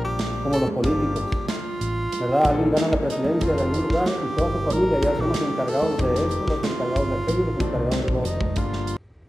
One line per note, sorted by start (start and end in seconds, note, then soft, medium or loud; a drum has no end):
0.00 0.64 A#1 medium
0.00 0.82 F3 medium
0.00 0.82 G3 medium
0.00 0.83 A#3 medium
0.00 0.83 D4 medium
0.00 3.44 G4 medium
0.04 0.49 G4 medium
0.19 snare loud
0.19 closed hi-hat medium
0.19 high conga medium
0.53 0.68 A4 loud
0.53 closed hi-hat medium
0.67 high conga medium
0.82 1.22 G1 medium
0.82 1.83 F3 medium
0.82 1.83 G3 medium
0.82 1.84 A#3 medium
0.82 1.84 D4 medium
0.82 1.84 F4 medium
0.82 1.45 G4 medium
0.82 kick medium
0.82 closed hi-hat medium
0.82 muted conga soft
1.16 closed hi-hat medium
1.32 muted fingered electric bass stroke soft
1.32 kick medium
1.48 2.79 F4 medium
1.48 snare medium
1.48 closed hi-hat medium
1.48 high conga medium
1.81 2.06 A1 medium
1.81 closed hi-hat medium
2.12 closed hi-hat medium
2.12 muted conga soft
2.29 muted fingered electric bass stroke soft
2.43 2.71 A#1 medium
2.43 3.19 F3 medium
2.43 3.19 G3 medium
2.43 3.20 A#3 medium
2.43 3.20 D4 medium
2.43 2.51 G#4 medium
2.43 kick medium
2.43 closed hi-hat medium
2.43 muted conga soft
2.43 low conga medium
2.51 3.23 A4 medium
2.77 snare loud
2.77 closed hi-hat medium
2.77 high conga medium
2.93 kick medium
3.10 3.45 D#4 medium
3.10 closed hi-hat medium
3.24 high conga medium
3.40 3.80 F1 medium
3.40 4.41 D#3 medium
3.40 4.41 F3 medium
3.40 4.41 A3 medium
3.40 4.41 C4 medium
3.40 4.42 F4 medium
3.40 4.09 F4 medium
3.40 kick medium
3.40 closed hi-hat medium
3.40 muted conga soft
3.58 closed hi-hat medium
3.74 closed hi-hat medium
3.90 muted fingered electric bass stroke soft
3.90 kick medium
3.90 snare soft
4.06 4.74 G4 loud
4.06 snare medium
4.06 closed hi-hat medium
4.06 high conga medium
4.38 4.71 G1 medium
4.38 kick medium
4.38 closed hi-hat medium
4.38 low conga medium
4.70 4.96 A1 medium
4.70 5.22 A#4 medium
4.70 closed hi-hat medium
4.70 muted conga soft
5.02 5.77 D#3 medium
5.02 5.78 F3 medium
5.02 5.78 A3 medium
5.02 5.78 C4 medium
5.02 5.78 F4 medium
5.02 kick medium
5.02 closed hi-hat medium
5.02 muted conga medium
5.02 low conga medium
5.19 5.32 A#1 medium
5.19 5.70 G4 loud
5.34 snare medium
5.34 closed hi-hat medium
5.34 high conga medium
5.68 6.02 A4 medium
5.68 open hi-hat soft
5.82 high conga medium
5.98 6.38 F1 medium
5.98 6.99 D#3 medium
5.98 6.99 F3 medium
5.98 6.99 A3 medium
5.98 6.99 C4 soft
5.98 6.99 D#4 medium
5.98 6.66 G4 medium
5.98 kick medium
5.98 closed hi-hat medium
5.98 muted conga soft
6.16 snare soft
6.16 closed hi-hat medium
6.31 closed hi-hat soft
6.48 muted fingered electric bass stroke soft
6.48 kick medium
6.48 snare soft
6.63 7.98 F4 medium
6.63 snare loud
6.63 closed hi-hat medium
6.63 high conga medium
6.96 7.22 G1 medium
6.96 kick medium
6.96 closed hi-hat medium
7.28 7.53 A1 medium
7.28 closed hi-hat medium
7.28 muted conga soft
7.59 8.35 D#3 medium
7.59 8.35 F3 medium
7.59 8.35 A3 medium
7.59 8.36 C4 medium
7.59 8.36 D4 medium
7.59 muted fingered electric bass stroke soft
7.59 kick medium
7.59 closed hi-hat medium
7.59 muted conga soft
7.59 low conga medium
7.75 8.01 C2 medium
7.92 snare loud
7.92 closed hi-hat medium
7.92 high conga medium
8.08 8.21 A#1 medium
8.08 kick medium
8.24 8.57 F1 medium
8.24 8.59 D#4 medium
8.24 closed hi-hat medium
8.40 kick medium
8.40 high conga medium
8.56 8.95 G1 medium
8.56 8.97 D3 medium
8.56 8.97 F3 medium
8.56 8.97 G3 medium
8.56 8.97 A#3 medium
8.56 8.97 F4 medium
8.56 kick medium
8.56 closed hi-hat medium
8.56 muted conga soft
8.73 snare soft
8.87 closed hi-hat medium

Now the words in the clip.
Como los políticos, ¿verdad? Alguien gana la presidencia de algún lugar y toda su familia ya son los encargados de esto, los encargados de aquello, los encargados de lo otro.